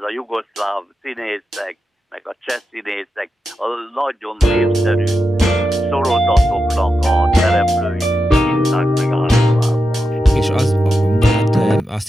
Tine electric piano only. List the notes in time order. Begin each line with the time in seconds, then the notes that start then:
4.43 F4 A4 A#4 D5
8.30 D#4 G4 A#4 D6